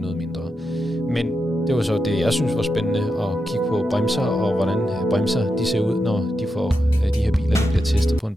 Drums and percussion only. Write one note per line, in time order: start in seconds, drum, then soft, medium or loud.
6.71 kick loud
6.71 closed hi-hat medium
6.92 closed hi-hat medium
7.13 closed hi-hat medium
7.34 kick medium
7.55 snare loud
7.55 closed hi-hat medium
7.76 kick loud
7.97 closed hi-hat medium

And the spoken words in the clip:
noget mindre. Men det var så det, jeg synes var spændende at kigge på bremser, og hvordan bremser de ser ud, når de får øh, de her biler, de bliver testet på en